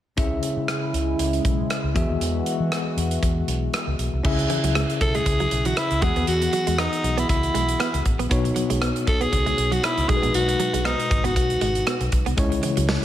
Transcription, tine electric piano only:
0.17 C#3 C#4 E4 G#4 E5
1.94 E3 B3 F#4 G#4 E5
4.24 C#3 C#4 E4 G#4 E5
6.02 E3 B3 F#4 G#4 F#5
8.30 B2 B3 D#4 F#4 C#5
10.08 B2 G#3 D#4 F#4 A4
10.16 B4
12.37 C#3 G#3 C#4 E4 C#5

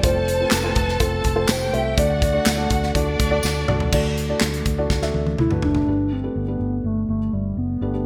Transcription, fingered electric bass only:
0.03 F1
0.52 F1
0.76 F1
1.00 F1
1.24 F1
1.49 F1
1.73 C2
1.98 D2
2.46 D2
2.70 D2
2.95 D2
3.19 D2
3.44 D2
3.68 C2
3.93 D2
4.41 D2
4.66 D2
4.90 D2
5.15 D2
5.39 D2
5.63 F#1
5.87 G1
6.36 G1
6.60 G1
6.84 G1
7.09 G1
7.33 G1
7.57 F#1
7.81 G1

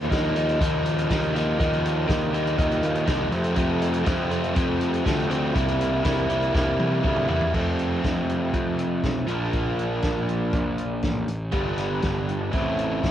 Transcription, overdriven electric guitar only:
Already playing: D#4
0.09 D#3 F3 A#3 D#4
0.36 D#3 F3 A#3 D#4
0.60 D#3 F3 A#3 D#4
1.09 D#3 F3 A#3 D#4
1.34 D#3 F3 A#3 D#4
1.58 D#3 F3 A#3 D#4
2.07 D#3 F3 A#3 D#4
2.33 D#3 F3 A#3 D#4
2.58 D#3 F3 A#3 D#4
3.07 D#3 F3 A#3 D#4
3.30 F2 C3 F3 A3 C4
3.55 F2 C3 F3 A3 C4
4.05 F2 C3 F3 A3 C4
4.30 F2 C3 F3 A3 C4
4.54 F2 C3 F3 A3 C4
5.04 F2 C3 F3 A3 C4
5.29 F2 C3 F3 A3 C4
5.54 C3 G3 A#3 E4
6.04 C3 G3 A#3 E4
6.29 C3 G3 A#3 E4
6.54 C3 G3 A#3 E4
7.03 C3 G3 A#3 E4
7.28 C3 G3 A#3 E4
7.52 F2 C3 F3 A3 C4
9.27 A#2 F3 A#3 D4
11.52 G2 D3 G3 B3 D4
12.52 A2 E3 A3 C4 E4

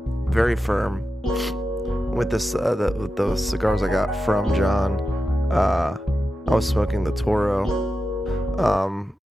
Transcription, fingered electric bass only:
0.06 B1
0.27 C#2
0.46 B1
1.27 G#1
1.87 F#1
2.07 G#1
2.87 G#1
3.27 F#1
3.48 G#1
3.67 F#1
4.47 C#2
5.08 B1
5.27 C#2
6.07 C#2
6.47 B1
6.68 C#2
6.87 B1
7.67 G#1
8.28 F#1
8.47 G#1

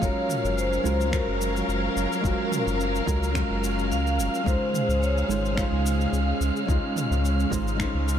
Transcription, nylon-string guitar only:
0.00 G#3 C#4 F4 F#4
0.05 A#4
0.83 G#3 C#4 F4 F#4 A#4
1.10 G#3 C#4 F4
1.14 F#4 A#4
2.21 G#3 C#4 F4
2.25 F#4 A#4
3.06 G#3 C#4 F4 F#4 A#4
3.32 G#3 C#4 F4
3.37 F#4 A#4
4.43 G#3 C#4 D#4
4.48 F4 C5
5.28 G#3 C#4 D#4 F4 C5
5.55 G#3 C#4 D#4
5.59 F4 C5
6.66 G#3 C#4 D#4
6.70 F4 C5
7.50 G#3 C#4 D#4 F4 C5
7.76 G#3 C#4 D#4
7.81 F4 C5

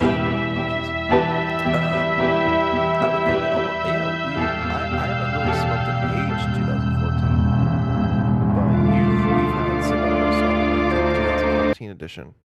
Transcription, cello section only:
0.01 E2
0.28 E2
0.56 E2
1.10 E2
1.65 E2
1.92 E2
2.18 E2
2.45 E2
2.72 E2
3.00 E2
3.26 E2
3.55 E2
4.36 E2
4.64 E2
4.91 E2
5.45 E2
6.01 E2
6.28 E2
8.74 D2

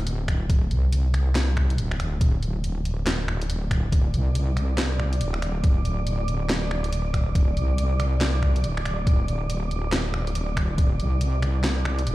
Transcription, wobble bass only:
Already playing: D1
0.71 C2
1.78 D1
2.21 D1
4.14 C2
5.21 D1
5.64 D1
7.57 C2
8.64 D1
9.07 D1
11.00 C2
12.07 D1

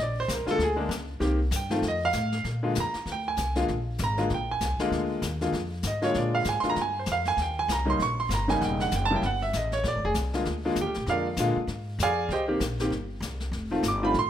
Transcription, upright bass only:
Already playing: A#1
0.28 C2
0.46 muted upright bass stroke
0.58 D2
0.89 C#2
1.20 C2
1.51 G2
1.82 F2
2.14 A2
2.44 A#2
2.76 F2
2.94 muted upright bass stroke
3.06 D2
3.38 C2
3.69 A#1
4.00 G#1
4.30 A#1
4.61 C2
4.79 muted upright bass stroke
4.90 D2
5.22 D#2
5.52 F2
5.83 G#2
6.15 A#2
6.45 G#2
6.63 muted upright bass stroke
6.76 G2
7.07 F2
7.37 D#2
7.68 C2
7.99 A#1
8.29 G1
8.62 E1
8.92 F#1
9.22 G1
9.53 A1
9.83 A#1
9.95 G#1
10.04 F1
10.14 C2
10.46 D2
10.76 D#2
10.86 D2
10.97 A#1
11.06 F2
11.37 A#2
11.56 muted upright bass stroke
11.67 G#2
11.99 F2
12.29 C2
12.60 A#1
12.90 G1
13.20 C2
13.52 F1
13.83 G1
14.14 A1

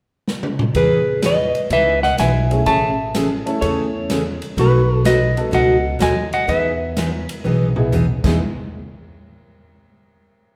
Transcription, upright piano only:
2.51 A3 C#4 E4 G#4
3.45 A3 C#4 E4 A4
5.36 B3 D#4 F#4 A4
7.76 B3 D#4 E4 G#4
8.24 G#3 B3 D#4 E4 G#4

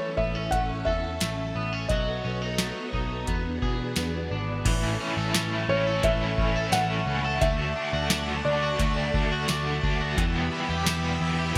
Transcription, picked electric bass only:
0.18 A1
0.52 A1
0.87 E2
1.21 A1
1.56 A1
1.90 B1
2.25 B1
2.93 B1
3.28 E2
3.62 B2
3.97 E2
4.31 G#1
4.66 A1
5.17 A1
5.34 A1
5.69 A1
6.04 A1
6.38 A1
6.72 A1
7.06 C#2
7.42 D2
7.93 D2
8.10 D2
8.45 D2
8.79 D2
9.14 D2
9.49 D2
9.84 D2
10.18 E2
10.69 E2
10.86 E2
11.21 E2

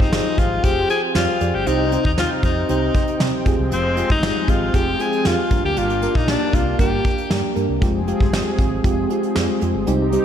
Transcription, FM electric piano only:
Already playing: F4 G4 G#4 C5
0.12 F4 G4 G#4 C5
0.38 F4 G4 G#4 C5
0.63 F4 G4 G#4 C5
0.89 F4 G4 G#4 C5
1.15 F4 G4 G#4 C5
1.40 F4 G4 G#4 D5
1.66 C3 C4 D#4 G4 C5
1.92 C4 D#4 G4 C5
2.17 C4 D#4 G4 C5
2.43 C4 D#4 G4 C5
2.69 C4 D#4 G4 C5
2.94 C4 D#4 G4 C5
3.20 C4 D#4 G4 C5
3.46 C4 F4 G4 G#4
3.97 C4 F4 G4 G#4
4.22 C4 F4 G4 G#4
4.48 C4 F4 G4 G#4
4.73 C4 F4 G4 G#4
4.99 C4 F4 G4 G#4
5.25 C4 F4 G4 G#4
5.50 G2 A#3 D4 G4 A#4
6.02 A#3 D4 G4 A#4
6.27 A#3 D4 G4 A#4
6.53 A#3 D4 G4 A#4
6.79 A#3 D4 G4 A#4
7.04 A#3 D4 G4 A#4
7.30 A#3 D4 G4 A#4
7.55 A#3 D4 G4 A#4
7.81 G#3 C4 F4 G4
8.07 G#3 C4 F4 G4
8.33 G#3 C4 F4 G4
8.58 G#3 C4 F4 G4
8.84 G#3 C4 F4 G4
9.10 G#3 C4 F4 G4
9.35 G#3 C4 F4 G4
9.61 G#3 C4 F4 G4
9.87 C3 G3 C4 D#4 G4
10.12 G3 C4 D#4 G4

